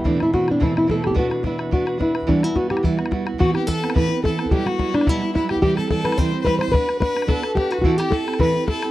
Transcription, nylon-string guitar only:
X:1
M:4/4
L:1/8
Q:"Swing" 1/4=215
K:Ador
V:1 name="Nylon-string guitar"
D E F D E E A G | F2 E2 F2 E2 | D E F G E3 z | F z A2 B2 A2 |
G F2 D E2 E G | G A A B c2 B c | B2 B2 A2 G F | F G A2 B2 A2 |]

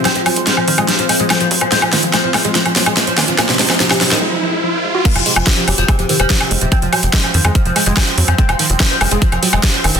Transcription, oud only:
X:1
M:4/4
L:1/16
Q:1/4=144
K:Fm
V:1 name="Oud" clef=bass
C F, F, z F, F, F, A, F, F, F, A, F, F, z F, | C F, F, z F, F, F, A, F, F, F, A, F, F, z F, | B, C, C, z C, C, C, E, z8 | B, C, C, z C, C, C, F, C, C, C, F, C, C, z C, |
C F, F, z F, F, F, A, F, F, F, A, F, F, z F, | C F, F, z F, F, F, A, F, F, F, A, z F, z F, |]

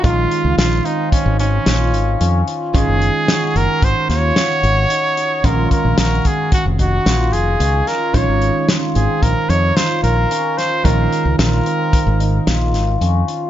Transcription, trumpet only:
X:1
M:5/4
L:1/8
Q:1/4=111
K:Bbm
V:1 name="Trumpet"
F2 F E D D4 z | A3 B c d4- d | B B B A G G2 A2 B | d2 z A B d c B2 c |
B2 B4 z4 |]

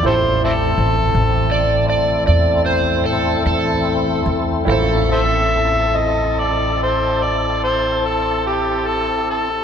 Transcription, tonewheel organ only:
X:1
M:12/8
L:1/8
Q:3/8=48
K:Am
V:1 name="Tonewheel organ"
[F,_B,^C] [A,=CE]8- [A,CE]3 | [F,_B,^C] [=CEA]8- [CEA]3 |]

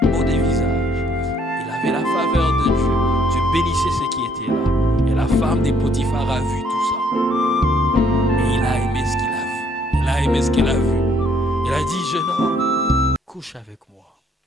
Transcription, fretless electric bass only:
X:1
M:4/4
L:1/16
Q:1/4=91
K:F
V:1 name="Fretless electric bass" clef=bass
F,,,8 z6 C,,2 | F,,,8 z4 F,,, A,,, C,,2 | G,,,8 z6 D,,2 | G,,,8 z4 D,,4 |
F,,,8 z6 C,,2 |]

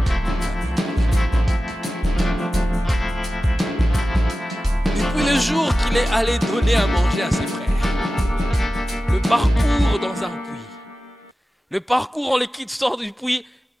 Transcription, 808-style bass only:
X:1
M:4/4
L:1/16
Q:"Swing 16ths" 1/4=85
K:Dm
V:1 name="808-style bass" clef=bass
D,,,3 C,, z A,,,2 A,,, z3 D,,, D,,, z D,,,2- | D,,,3 C,, z A,,,2 A,,, z2 D,,,4- D,,, z | D,,,3 C,, z A,,,2 A,,, z3 D,,, D,,, z D,,,2- | D,,,3 C,, z A,,,2 A,,, z8 |]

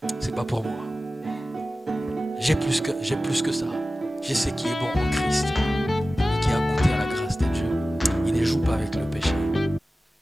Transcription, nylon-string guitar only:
X:1
M:4/4
L:1/8
Q:1/4=98
K:D
V:1 name="Nylon-string guitar"
[D,A,B,F] [A,B,F] [D,A,B,F]2 [D,A,B,F] [A,B,F] [D,A,B,F] [A,B,F] | [E,,B,,E,G,DE] [E,G,DE] [E,,B,,E,G,DE]2 [E,G,DE] [E,G,DE] [E,,B,,E,G,DE] [E,G,DE] | [D,A,B,F] [A,B,F] [A,B,]2 [D,A,B,F] [A,B,F] [D,A,B,F] [A,B,F] | [E,,B,,E,G,DE] [E,G,DE] [E,,B,,E,DE]2 [E,G,DE] [E,G,DE] [E,,B,,E,G,DE] [E,G,DE] |]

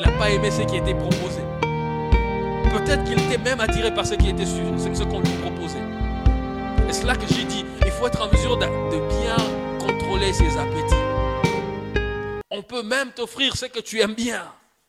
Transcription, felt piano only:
X:1
M:4/4
L:1/8
Q:1/4=58
K:Eb
V:1 name="Felt piano" clef=bass
[E,,,E,,] B,, G, E, G, B, E,2 | [F,,,F,,] C, C =A, C A, C2 | [A,,,A,,] E, C A, C E A,2 |]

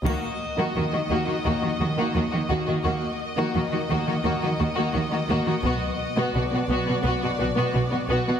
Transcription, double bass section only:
X:1
M:4/4
L:1/16
Q:1/4=86
K:Ebm
V:1 name="Double bass section" clef=bass
E,, z3 E,, z E,, z E,, z E,, z E,, z E,, z | E,, z3 E,, z E,, z E,, z E,, z E,, z E,, z | =B,,, z3 B,,, z B,,, z B,,, z B,,, z B,,, z B,,, z |]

